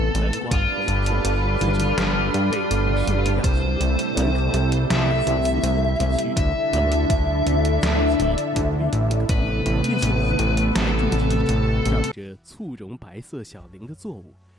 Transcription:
Already playing: A1 C3 A3 B3 A4
0.15 A1, closed hi-hat
0.33 closed hi-hat
0.51 G1 G3 D4 F4 A4 B4, kick, closed hi-hat
0.88 G1, closed hi-hat
1.06 closed hi-hat
1.24 G1, closed hi-hat
1.61 G1, closed hi-hat
1.80 closed hi-hat
1.98 G1, snare, closed hi-hat
2.34 G2, closed hi-hat
2.53 closed hi-hat
2.71 G1, closed hi-hat
3.07 G1, closed hi-hat
3.26 closed hi-hat
3.44 C2 C3 A3 E4 C5, kick, closed hi-hat
3.81 C2, closed hi-hat
3.99 closed hi-hat
4.17 C2, closed hi-hat
4.54 C2, closed hi-hat
4.72 closed hi-hat
4.90 C2 E5, snare, closed hi-hat
5.27 C2, closed hi-hat
5.45 closed hi-hat
5.63 C2, closed hi-hat
6.00 C2, closed hi-hat
6.19 closed hi-hat
6.37 D2 D3 D4 A4 E5, kick, closed hi-hat
6.73 D2, closed hi-hat
6.92 closed hi-hat
7.10 D2, kick, closed hi-hat
7.46 D2, closed hi-hat
7.65 closed hi-hat
7.83 D2, snare, closed hi-hat
8.20 D1, closed hi-hat
8.38 closed hi-hat
8.56 D2, kick, closed hi-hat
8.93 A1, closed hi-hat
9.11 closed hi-hat
9.29 A1 C3 A3 B3 B4, kick, closed hi-hat
9.66 A1, closed hi-hat
9.84 closed hi-hat
10.02 A1, closed hi-hat
10.39 A1, closed hi-hat
10.57 closed hi-hat
10.76 A1 A4, snare, closed hi-hat
11.12 A1, closed hi-hat
11.31 closed hi-hat
11.49 A1, closed hi-hat
11.86 A1, closed hi-hat
12.04 closed hi-hat

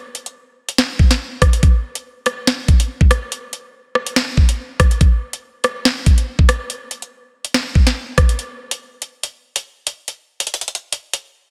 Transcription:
0.15 closed hi-hat
0.26 closed hi-hat
0.69 closed hi-hat
0.78 snare, closed hi-hat
0.99 kick
1.11 snare, closed hi-hat
1.42 kick, cross-stick, closed hi-hat
1.53 closed hi-hat
1.63 kick, closed hi-hat
1.95 closed hi-hat
2.26 cross-stick, closed hi-hat
2.47 snare, closed hi-hat
2.68 kick, closed hi-hat
2.80 closed hi-hat
3.01 kick
3.11 cross-stick, closed hi-hat
3.32 closed hi-hat
3.53 closed hi-hat
3.95 cross-stick
4.07 closed hi-hat
4.16 snare, closed hi-hat
4.37 kick
4.49 closed hi-hat
4.80 kick, cross-stick, closed hi-hat
4.91 closed hi-hat
5.01 kick, closed hi-hat
5.33 closed hi-hat
5.64 cross-stick, closed hi-hat
5.85 snare, closed hi-hat
6.06 kick, closed hi-hat
6.18 closed hi-hat
6.39 kick
6.49 cross-stick, closed hi-hat
6.70 closed hi-hat
6.91 closed hi-hat
7.02 closed hi-hat
7.45 closed hi-hat
7.54 snare, closed hi-hat
7.75 kick
7.87 snare, closed hi-hat
8.18 kick, cross-stick, closed hi-hat
8.29 closed hi-hat
8.39 closed hi-hat
8.71 closed hi-hat
9.02 closed hi-hat
9.23 closed hi-hat
9.56 closed hi-hat
9.87 closed hi-hat
10.08 closed hi-hat
10.40 closed hi-hat
10.47 closed hi-hat
10.54 closed hi-hat
10.61 closed hi-hat
10.68 closed hi-hat
10.75 closed hi-hat
10.93 closed hi-hat
11.13 closed hi-hat

